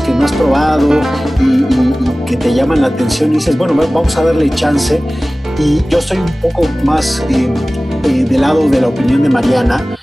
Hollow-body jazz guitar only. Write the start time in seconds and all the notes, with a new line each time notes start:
Already playing: G3 B3 F4 A4
0.33 G3 B3 F4 A4
0.89 D3 C4 F#4 B4
2.43 G3 B3 F4 A4
2.98 G3 B3 F4 A4
3.69 G3 B3 F4 A4
4.75 G3 B3 F4 A4
5.44 G3 B3 F4 A4
6.15 G3 B3 F4 A4
7.19 E3 A#3 D4
7.89 E3 A#3 D4
8.37 E3 A#3 D4
8.96 E3 A#3 D4
9.42 E3 A#3 D4